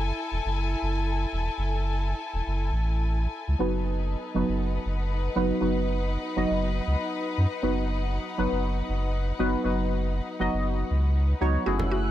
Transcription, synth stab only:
3.59 F#3 B3 D#4 F#4 B4
4.34 F#3 B3 D#4 F#4 B4
5.36 F#3 B3 D#4 F#4 B4
5.60 F#3 B3 D#4 F#4 B4
6.36 F#3 B3 D#4 F#4 D#5
7.62 F#3 B3 D#4 F#4 B4
8.38 F#3 B3 D#4 F#4 B4
9.39 F#3 B3 D#4 F#4 B4
9.64 F#3 B3 D#4 F#4 B4
10.39 F#3 B3 D#4 F#4 D#5
11.41 F#3 B3 D#4 F#4 C#5
11.66 A3 C#4 E4 F#4 G#4

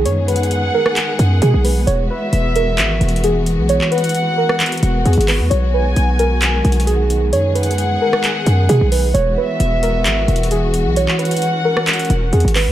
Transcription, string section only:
Already playing: D#3 G#3 B3
0.06 G#4
1.87 E3 F#4
5.51 D#3 G#3
7.33 G#4
9.15 E3 B3 F#4
10.96 C#4

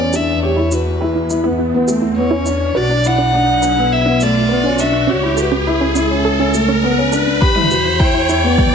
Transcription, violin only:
Already playing: D5
0.15 E5
0.44 C#5
0.73 B4
2.17 C#5
2.76 D5
3.07 F#5
3.92 E5
4.23 D5
4.80 E5
5.10 C#5
5.40 B4
7.42 B5
8.00 G5
8.59 G5

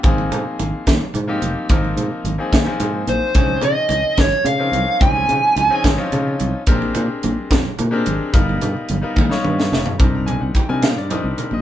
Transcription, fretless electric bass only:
0.04 G#1
0.31 G#2
0.60 G#1
0.87 D#2
1.01 muted fretless electric bass stroke
1.15 G#2
1.42 F1
1.70 G#1
1.97 G#2
2.24 G#1
2.53 D#2
2.66 muted fretless electric bass stroke
2.80 G#2
3.07 A#1
3.35 C#2
3.62 C#3
3.89 C#2
4.18 G#1
4.31 muted fretless electric bass stroke
4.45 C#3
4.72 C2
5.01 C#2
5.29 C#3
5.56 C#2
5.84 G#1
5.99 muted fretless electric bass stroke
6.12 C#3
6.40 C2
6.67 A#1
6.96 A#2
7.24 A#1
7.50 F2
7.66 muted fretless electric bass stroke
7.79 A#2
8.07 G#1
8.34 G1
8.62 G2
8.90 G1
9.17 D#2
9.31 muted fretless electric bass stroke
9.45 G2
9.72 F1
10.00 C2
10.42 C2
10.55 muted fretless electric bass stroke
10.69 C3
10.96 G2
11.24 C2
11.38 muted fretless electric bass stroke
11.52 A#1

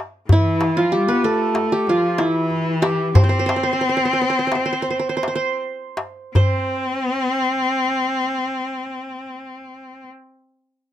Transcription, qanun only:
0.32 E4
0.77 F4
0.92 G4
1.08 B4
1.24 A4
1.72 G4
1.89 F4
2.18 E4
2.82 G4
3.15 C5
3.24 C5
3.29 C5
3.39 C5
3.46 C5
3.56 C5
3.63 C5
3.73 C5
3.81 C5
3.89 C5
3.97 C5
4.05 C5
4.13 C5
4.21 C5
4.30 C5
4.39 C5
4.47 C5
4.55 C5
4.66 C5
4.73 C5
4.82 C5
4.90 C5
4.99 C5
5.09 C5
5.17 C5
5.28 C5
5.35 C5
6.36 C5

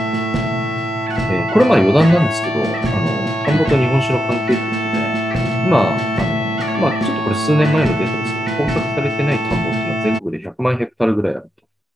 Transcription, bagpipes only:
Already playing: A2 A3 E5
1.07 F#5 A5
1.16 E5
1.49 E5 F#5
1.60 D5
2.00 C#5 E5
2.09 B4
2.16 C#5
2.44 D5
2.74 D5 E5
2.86 C#5
3.45 E5
3.49 B4
3.65 C#5
3.70 A4
4.48 B4
4.52 A4
5.31 G4 A4
6.18 E5
6.58 D5 F#5
6.68 C#5
6.75 D5
6.92 D5 E5
7.03 C#5
7.62 B4 E5
7.73 C#5
7.78 B4
7.84 A4
8.47 B4
8.68 A4

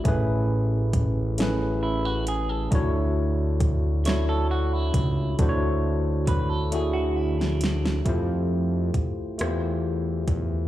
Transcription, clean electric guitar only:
1.83 E4
2.05 F#4
2.28 G#4
2.49 A4
4.06 C#5
4.29 A4
4.51 F#4
4.73 E4
6.28 B4
6.49 A4
6.72 G#4
6.93 F#4
7.16 E4
7.38 D4

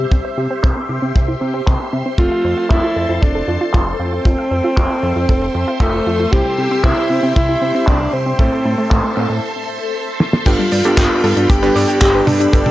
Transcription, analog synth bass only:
0.12 C2
0.37 C3
0.64 C2
0.89 C3
1.02 C3
1.16 C2
1.41 C3
1.67 C2
1.93 C3
2.18 F1
2.44 F2
2.71 F1
2.96 F2
3.09 F2
3.23 F1
3.48 F2
3.74 F1
4.00 F2
4.25 F1
4.51 F2
4.77 F1
5.03 F2
5.16 F2
5.29 F1
5.55 F2
5.80 F1
6.06 F2
6.33 C2
6.58 C3
6.84 C2
7.10 C3
7.23 C3
7.36 C2
7.62 C3
7.88 C2
8.13 C3
8.39 A1
8.65 A2
8.91 A1
9.17 A2
9.30 A2
10.46 G1
10.72 G2
10.97 G1
11.24 G2
11.37 G2
11.50 G1
11.75 G2
12.02 G1
12.27 G2
12.53 G1

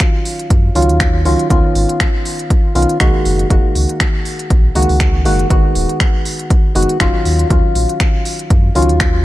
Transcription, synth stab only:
Already playing: D#3 F#3 C#4 F4
0.75 D#3 F#3 C#4 F4
1.25 D#3 F#3 C#4 F4
1.50 D#3 B3 C#4 F4
2.75 D#3 B3 C#4 F4
3.00 D#3 G#3 A#3 F#4
3.50 D#3 G#3 A#3 F#4
4.75 D#3 G#3 A#3 F#4
5.25 D#3 G#3 A#3 F#4
5.50 D#3 G#3 B3 F#4
6.75 D#3 G#3 B3 F#4
7.00 D#3 F#3 C#4 F4
7.50 D#3 F#3 C#4 F4
8.75 D#3 F#3 C#4 F4

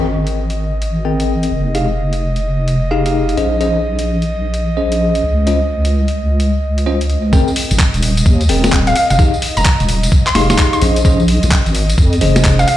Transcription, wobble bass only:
Already playing: G#1
1.51 F1
3.37 A#1
5.23 C#2
7.71 G#1
7.94 D#1
8.26 D#2
8.49 D#1
9.10 F1
9.57 F1
9.80 D#1
10.35 F1
10.50 D#1
10.82 A#1
11.43 A#1
11.66 G#1
11.98 F2
12.21 F1

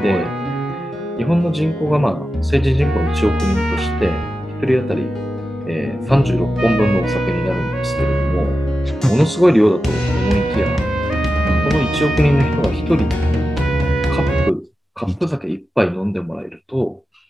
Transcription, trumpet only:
0.00 F#4
0.23 G#4
2.82 F#4
3.07 G#4
3.55 A#4
3.78 F#4
4.00 G#4
6.58 D#5
6.80 C#5
7.03 B4
7.49 B4
7.73 C#5
9.86 B4
10.09 B4
10.54 C#5
10.79 C5
11.10 D#5
11.73 D#5
12.20 A#4
13.57 B4
13.82 B4
14.29 C#5

